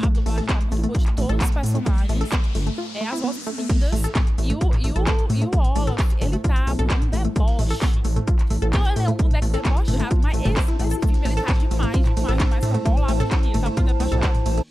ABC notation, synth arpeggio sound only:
X:1
M:4/4
L:1/16
Q:1/4=131
K:Am
V:1 name="Synth arpeggio sound"
A, z A, A B, z A, A, F z A, A B, z A, A, | A, z A, A B, z A, A, F z A, E B, z A, A, | A, z A, A B, z A, A, F z A, A B, z A, A, | A, z A, A B, z A, A, F z A, A B, z A, A, |
A, z A, A B, z A, A, F z A, A B, z A, A, | A, z A, A B, z A, A, F z A, A, C E A, A | A, z A, A B, z A, A, F z A, A B, z A, A, | A, z A, A B, z A, A, F z A, A B, z A, A, |]